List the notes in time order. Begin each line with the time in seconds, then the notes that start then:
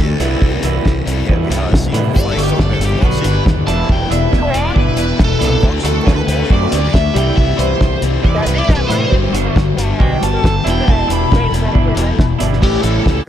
Already playing: D2 D3 A3 F#4
0.18 C2 C3 E3 G3 B3 E4, snare, closed hi-hat
0.40 C2 C3 E3 G3, kick
0.63 C2 C3 E3 G3 B3 E4, closed hi-hat
0.85 C2 C3 E3, kick, snare
1.05 C2 C3 E3 G3, closed hi-hat
1.28 E2 C3 E3 G3 B3 E4, kick
1.50 C2 C3 E3 G3, closed hi-hat
1.70 C2 C3 E3, kick, snare
1.92 A2 C3 E3 G3 B3 E4, closed hi-hat
2.13 G1 G2 D3 G3 G4 D5, kick
2.32 A4
2.36 G1 G2 D3 G3 B3 D4 F#4, closed hi-hat
2.43 G4
2.58 G1 G2 D3 D5, kick, snare
2.73 A4
2.79 G1 G2 D3 G3, closed hi-hat
2.85 G4
3.00 B1 G2 D3 G3 B3 D4 F#4 B4, kick
3.22 G1 G2 D3 G3, closed hi-hat
3.45 D#2 G2 D3, kick, snare
3.67 E1 E2 B2 E3 G3 D4 E4 A5, closed hi-hat
3.88 E1 E2 B2 E3 G5, kick
4.10 E1 E2 B2 E3 G3 D4 E4 E5, closed hi-hat
4.31 E1 E2 B2, kick, snare
4.53 E1 E2 B2 E3 D5, closed hi-hat
4.74 G1 E2 B2 E3 G3 D4 E4 B4, kick
4.96 E1 E2 B2 E3 B4, closed hi-hat
5.19 E1 E2 B2, kick, snare
5.24 A4
5.39 C2 E2 B2 E3 G3 D4 E4, closed hi-hat
5.45 A4
5.63 D2 D3 A3 D4 A4, kick
5.83 D2 D3 A3 C4 F#4 A4, closed hi-hat
6.06 D2 D3 A3 B4, kick, snare
6.27 D2 D3 A3 D4, closed hi-hat
6.50 F#2 D3 A3 C4 F#4 D5, kick
6.72 D2 D3 A3 D4, closed hi-hat
6.93 D2 D3 A3 E5, kick, snare
7.14 C2 C3 E3 G3 B3 E4 G4, closed hi-hat
7.18 G5
7.37 C2 C3 E3 G3 E5, kick
7.57 C2 C3 E3 G3 B3 E4 C5, closed hi-hat
7.81 C2 C3 E3, kick, snare
8.02 C2 C3 E3 G3, closed hi-hat
8.23 E2 C3 E3 G3 B3 E4 D5, kick
8.42 C2 B4
8.46 C3 E3 G3, closed hi-hat
8.58 D5
8.69 C2 C3 E3, kick, snare
8.75 B4
8.88 A2 E3 G3 B3 E4 C5, snare, closed hi-hat
8.92 C3 E3
9.10 G1 G2 D3 G3 F#4, kick
9.32 G1 G2 D3 G3 B3 D4 F#4, closed hi-hat
9.56 G1 G2 D3, kick, snare
9.77 G1 G2 D3 G3, closed hi-hat
9.99 B1 G2 D3 G3 B3 D4 F#4 G5, kick
10.21 G1 G2 D3 G3 A5, closed hi-hat
10.43 G1 G2 D3, kick, snare
10.63 E1 E2 B2 E3 G3 D4 E4, closed hi-hat
10.70 G5
10.87 E1 E2 B2 E3, kick
10.91 A5
11.08 E1 E2 B2 E3 G3 D4 E4, closed hi-hat
11.13 B5
11.31 E1 E2 B2, kick, snare
11.50 E1 E2 B2 E3, closed hi-hat
11.73 G1 E2 B2 E3 G3 D4 E4, kick
11.95 E1 E2 B2 E3, closed hi-hat
12.17 E1 E2 B2, kick, snare
12.39 G1 E2 B2 E3 G3 D4 E4, snare, closed hi-hat
12.53 snare
12.60 A1 A2 E3 G3 C#4 E4 G4, kick, crash
12.82 A1 G3 A4, closed hi-hat
13.06 C#2 C#4, kick, snare